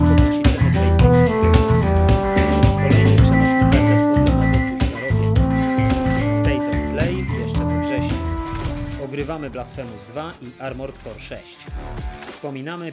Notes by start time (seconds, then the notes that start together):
Already playing: E1 D4
0.02 G3 D4 E4 B4, closed hi-hat
0.16 G3 D4 E4 B4, kick, closed hi-hat
0.30 muted clean electric guitar stroke, closed hi-hat
0.43 muted clean electric guitar stroke, kick, snare, clap
0.57 E1 G3 D4 E4 B4, closed hi-hat
0.70 E2 G3, muted clean electric guitar stroke, snare, open hi-hat
0.85 muted clean electric guitar stroke, closed hi-hat
0.98 E1 B3, muted clean electric guitar stroke, kick, closed hi-hat
1.12 G3 D4 E4 B4, closed hi-hat
1.25 G3 A3 D4 E4 B4, closed hi-hat
1.40 E2, muted clean electric guitar stroke, closed hi-hat
1.54 kick, snare, clap
1.67 E1 G3 D4 E4 B4, closed hi-hat
1.81 E2 G3, muted clean electric guitar stroke, closed hi-hat
1.95 muted clean electric guitar stroke, closed hi-hat
2.08 kick, snare
2.23 G3 D4 E4 B4
2.35 D2 G3 D4 E4 D5, snare
2.49 muted clean electric guitar stroke, snare
2.62 G1, muted clean electric guitar stroke, kick, snare
2.77 G3 D4 E4 D5
2.89 G#1 G3 D4 E4 B4, snare
2.94 A3
3.05 muted clean electric guitar stroke, snare
3.17 A1 C4, muted clean electric guitar stroke, kick, closed hi-hat
3.32 C4 D4 G4 B4, closed hi-hat
3.44 C4 D4 G4 B4, closed hi-hat
3.59 A1, muted clean electric guitar stroke, closed hi-hat
3.71 A2 D4, muted clean electric guitar stroke, kick, snare, clap
3.85 C4 D4 G4 B4, closed hi-hat
3.99 muted clean electric guitar stroke, closed hi-hat
4.13 C2, muted clean electric guitar stroke, closed hi-hat
4.26 A1 C4, muted clean electric guitar stroke, kick, closed hi-hat
4.40 C4 D4 G4 B4, closed hi-hat
4.53 C4 D4 G4 B4, kick, closed hi-hat
4.67 muted clean electric guitar stroke, closed hi-hat
4.81 muted clean electric guitar stroke, kick, snare, clap
4.95 C4 D4 G4 B4, closed hi-hat
5.08 G#1 A3, muted clean electric guitar stroke, open hi-hat
5.22 muted clean electric guitar stroke, closed hi-hat
5.35 A1 C4, muted clean electric guitar stroke, kick, closed hi-hat
5.49 C4 D4 G4 B4, closed hi-hat
5.62 C4 D4 G4 B4, closed hi-hat
5.77 A2, muted clean electric guitar stroke, closed hi-hat
5.89 muted clean electric guitar stroke, kick, snare, clap
6.04 A1 C4 D4 G4 B4, closed hi-hat
6.17 A2 D4, muted clean electric guitar stroke, closed hi-hat
6.31 muted clean electric guitar stroke, closed hi-hat
6.44 muted clean electric guitar stroke, kick, closed hi-hat
6.59 C4 D4 G4 B4, closed hi-hat
6.72 D2 C4 D4 G4 C5, kick, closed hi-hat
6.87 muted clean electric guitar stroke, closed hi-hat
7.00 C2, muted clean electric guitar stroke, kick, snare, clap
7.14 C4 D4 G4 C5, closed hi-hat
7.27 D#1 A3 C4 D4 G4 B4, snare, open hi-hat
7.41 muted clean electric guitar stroke, closed hi-hat
7.54 E1 D4, muted clean electric guitar stroke, kick, closed hi-hat
7.68 B3 D4 G4 B4, closed hi-hat
7.81 B3 D4 G4 B4, closed hi-hat
7.96 E1, muted clean electric guitar stroke, closed hi-hat
8.09 E2 E4, muted clean electric guitar stroke, kick, snare, clap
8.23 B3 D4 G4 B4, closed hi-hat
8.36 muted clean electric guitar stroke, closed hi-hat
8.52 G1, muted clean electric guitar stroke, closed hi-hat
8.64 E1 D4, muted clean electric guitar stroke, kick, closed hi-hat
8.78 B3 D4 G4 B4, closed hi-hat
8.90 B3 D4 G4 B4, kick, closed hi-hat
9.05 muted clean electric guitar stroke, closed hi-hat
9.18 muted clean electric guitar stroke, kick, snare, clap
9.32 B3 D4 G4 B4, closed hi-hat
9.45 D#1 G3, muted clean electric guitar stroke, open hi-hat
9.60 muted clean electric guitar stroke, closed hi-hat
9.74 E1 B3, muted clean electric guitar stroke, kick, closed hi-hat
9.88 B3 D4 G4 B4, closed hi-hat
10.01 B3 D4 G4 B4, closed hi-hat
10.05 B3
10.16 E2, muted clean electric guitar stroke, closed hi-hat
10.29 muted clean electric guitar stroke, kick, snare, clap
10.33 A3
10.43 E1 B3 D4 G4 B4, closed hi-hat
10.56 E2, muted clean electric guitar stroke, closed hi-hat
10.62 G3
10.71 muted clean electric guitar stroke, closed hi-hat
10.83 muted clean electric guitar stroke, kick, closed hi-hat
10.98 B3 D4 G4 B4, closed hi-hat
11.11 A1 B3 D4 G4 D5, kick, closed hi-hat
11.25 muted clean electric guitar stroke, closed hi-hat
11.38 G1, muted clean electric guitar stroke, kick, snare
11.53 E1 B3 D4 G4 D5, high tom
11.66 B3 D4 G4 B4, mid tom
11.81 E1, muted clean electric guitar stroke, floor tom